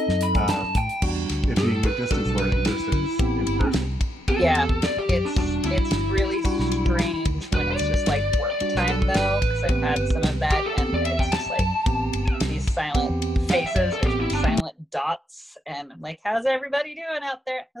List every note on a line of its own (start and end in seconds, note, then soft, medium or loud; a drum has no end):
0.00 0.60 C4 medium
0.00 0.60 D#4 medium
0.00 0.60 A4 medium
0.00 0.20 D#5 loud
0.08 0.52 F#2 medium
0.08 snare soft
0.21 0.49 B5 loud
0.21 closed hi-hat medium
0.35 kick medium
0.35 closed hi-hat soft
0.48 0.75 A5 loud
0.48 snare loud
0.48 closed hi-hat medium
0.63 muted fingered electric bass stroke soft
0.75 0.87 A2 medium
0.75 1.03 G5 loud
0.75 kick medium
0.75 closed hi-hat medium
0.89 closed hi-hat soft
1.02 1.24 E2 loud
1.02 1.68 G3 medium
1.02 1.68 D4 medium
1.02 1.69 F#4 medium
1.02 kick loud
1.02 crash loud
1.29 1.41 D2 medium
1.29 snare soft
1.29 ride bell medium
1.44 kick medium
1.56 1.78 G2 medium
1.56 1.84 A4 loud
1.56 snare loud
1.56 ride bell medium
1.83 2.11 B4 medium
1.83 kick medium
1.83 ride bell medium
2.11 2.76 G3 medium
2.11 2.77 D4 medium
2.11 2.77 F#4 medium
2.11 2.38 A4 medium
2.11 muted fingered electric bass stroke soft
2.11 kick medium
2.11 ride bell medium
2.25 2.69 B1 medium
2.38 2.65 B4 medium
2.38 ride bell medium
2.52 kick medium
2.65 3.71 E4 medium
2.65 snare loud
2.65 ride bell medium
2.80 muted fingered electric bass stroke soft
2.92 3.04 D3 medium
2.92 kick medium
2.92 ride bell medium
3.19 3.41 A1 loud
3.19 3.85 B3 medium
3.19 3.85 C4 medium
3.19 3.85 G4 medium
3.19 kick loud
3.19 ride bell medium
3.47 3.58 G1 medium
3.47 ride bell medium
3.61 kick medium
3.73 3.96 C2 loud
3.73 snare loud
3.73 ride bell medium
4.01 kick medium
4.01 ride bell medium
4.28 4.94 B3 medium
4.28 4.94 C4 medium
4.28 4.94 G4 medium
4.28 4.81 A4 medium
4.28 muted fingered electric bass stroke soft
4.28 kick medium
4.28 ride bell medium
4.42 4.86 E2 medium
4.55 ride bell medium
4.69 kick medium
4.82 4.97 D5 medium
4.82 snare loud
4.82 ride bell medium
4.97 5.24 G4 medium
4.97 muted fingered electric bass stroke soft
5.09 5.21 F#2 medium
5.09 kick medium
5.09 ride bell medium
5.25 5.37 D4 medium
5.36 5.58 E1 loud
5.36 6.02 G3 medium
5.36 6.02 D4 medium
5.36 5.64 D4 medium
5.36 6.02 F#4 medium
5.36 kick loud
5.36 ride bell medium
5.64 5.75 D2 medium
5.64 7.23 E4 medium
5.64 ride bell medium
5.78 kick medium
5.91 6.13 G1 medium
5.91 snare loud
5.91 ride bell medium
6.18 kick medium
6.18 ride bell medium
6.44 7.10 G3 medium
6.44 7.10 D4 medium
6.44 7.10 F#4 medium
6.44 muted fingered electric bass stroke soft
6.44 kick medium
6.44 ride bell medium
6.59 7.03 B1 medium
6.59 snare soft
6.72 ride bell medium
6.86 kick medium
6.99 snare loud
6.99 ride bell medium
7.13 muted fingered electric bass stroke soft
7.25 7.37 D2 medium
7.25 kick medium
7.25 ride bell medium
7.41 snare soft
7.52 7.75 E1 loud
7.52 8.18 G3 medium
7.52 8.18 D4 medium
7.52 8.18 F#4 medium
7.52 7.68 B4 medium
7.52 kick loud
7.52 ride bell medium
7.70 8.48 D5 medium
7.79 7.92 D2 medium
7.79 ride bell medium
7.94 kick medium
8.06 8.29 G1 loud
8.06 snare loud
8.06 ride bell medium
8.33 kick medium
8.33 ride bell medium
8.50 8.76 D5 medium
8.60 9.27 G3 medium
8.60 9.27 D4 medium
8.60 9.27 F#4 medium
8.60 muted fingered electric bass stroke soft
8.60 ride bell medium
8.75 9.08 B1 medium
8.75 8.89 B4 medium
8.75 snare soft
8.88 9.15 A4 medium
8.88 ride bell medium
9.02 kick medium
9.14 9.40 G1 medium
9.14 10.21 B4 loud
9.14 snare loud
9.14 ride bell medium
9.42 9.67 A1 medium
9.42 kick medium
9.42 ride bell medium
9.69 9.91 A1 loud
9.69 10.35 B3 medium
9.69 10.35 C4 medium
9.69 10.35 G4 medium
9.69 kick loud
9.69 ride bell medium
9.96 10.08 G1 medium
9.96 ride bell medium
10.10 kick medium
10.23 10.45 C2 medium
10.23 snare loud
10.23 ride bell medium
10.50 10.65 G4 medium
10.50 kick medium
10.50 ride bell medium
10.66 10.92 A4 medium
10.78 11.43 B3 medium
10.78 11.44 C4 medium
10.78 11.44 G4 medium
10.78 muted fingered electric bass stroke soft
10.78 kick medium
10.78 ride bell medium
10.92 11.36 E2 medium
10.92 11.05 D5 medium
11.05 11.19 E5 medium
11.05 ride bell medium
11.19 11.32 G5 medium
11.19 kick medium
11.32 12.38 A5 loud
11.32 snare loud
11.32 ride bell medium
11.46 muted fingered electric bass stroke soft
11.59 11.71 F#2 medium
11.59 kick medium
11.59 ride bell medium
11.86 12.08 A1 loud
11.86 12.52 B3 medium
11.86 12.52 C4 medium
11.86 12.52 G4 medium
11.86 kick loud
11.86 ride bell medium
12.13 12.25 G1 medium
12.13 ride bell medium
12.28 kick medium
12.40 12.62 C2 loud
12.40 snare loud
12.40 ride bell medium
12.68 kick medium
12.68 ride bell medium
12.95 13.60 B3 medium
12.95 13.60 C4 medium
12.95 13.60 G4 loud
12.95 muted fingered electric bass stroke soft
12.95 kick medium
12.95 ride bell medium
13.09 13.53 E2 medium
13.22 ride bell medium
13.36 kick medium
13.49 13.64 G5 loud
13.49 snare loud
13.49 ride bell medium
13.64 13.78 E5 medium
13.64 muted fingered electric bass stroke soft
13.76 13.87 F#2 medium
13.76 13.91 D5 loud
13.76 kick medium
13.76 ride bell medium
13.93 14.04 A4 loud
14.02 14.25 A1 loud
14.02 14.60 B3 medium
14.02 14.60 C4 medium
14.02 14.60 G4 medium
14.02 14.18 G4 medium
14.02 kick loud
14.02 ride bell medium
14.21 14.31 E4 medium
14.30 14.42 G1 medium
14.30 14.46 D4 medium
14.30 ride bell medium
14.44 14.58 A3 medium
14.44 kick medium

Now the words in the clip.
um, it being a distance learning versus in person. Yeah, it's it's really strange when it's just like work time though, because I've had some of that, and it's just like these silent faces or silent dots and I'm like how's everybody doing out there I'm